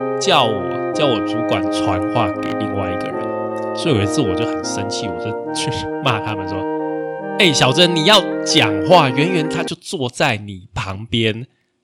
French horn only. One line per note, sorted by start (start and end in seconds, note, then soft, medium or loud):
0.00 0.25 G#4 medium
0.23 0.60 G4 medium
0.59 0.95 F4 medium
0.93 2.36 D#4 medium
2.35 3.13 C4 medium
3.12 3.85 F#4 medium
3.84 4.60 D#4 medium
4.60 5.04 C4 soft
5.02 5.47 D4 soft
5.45 7.03 D#4 soft
7.20 8.12 G3 soft
8.11 8.90 D#4 medium
8.89 9.64 C4 medium
9.62 9.68 A#3 soft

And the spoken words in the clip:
叫我叫我主管传话给另外一个人。所以有一次我就很生气，我就去骂他们说：“哎，小珍，你要讲话，圆圆他就坐在你旁边，